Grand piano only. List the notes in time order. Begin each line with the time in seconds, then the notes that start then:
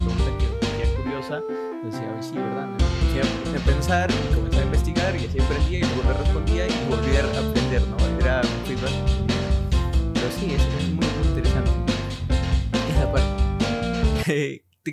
0.18 G2 D4 G4 A#4
0.62 D4 G4 A#4
1.06 C4 F4 A4
1.49 C4 F4 A4
1.93 C3 C4 E4 G4
2.35 C4 E4 G4
2.78 C4 F4 A4 C5
3.22 C4 F4 A4 C5
3.67 C4 F4 A4 C5
4.09 C4 F4 A4 C5
4.52 C4 F4 A4 C5
4.95 C4 F4 A4 C5
5.38 C4 F4 A4 C5
5.81 C4 F4 A4 C5
6.04 G2 D4 G4 A#4 D5
6.68 D4 G4 A#4 E5
7.11 D4 G4 A#4 D5
7.54 D4 G4 A#4 C5
7.98 A#2 D4 F4 A#4 D5
8.41 D4 F4 A#4 E5
8.84 D4 F4 A#4 D5
9.28 D4 F4 A#4 D5
9.71 C4 F4 A4 C5
10.15 C4 F4 A4 D5
10.58 C4 F4 A4 C5
11.01 C4 F4 A4 C5
11.44 C4 F4 A4 D5
11.87 C4 F4 A4 C5
12.30 C4 F4 A4 C5
12.72 C4 F4 A4 C5
12.95 G2 D4 G4 A#4 D5
13.59 D4 G4 A#4 D5
14.02 D4 G4 A#4 E5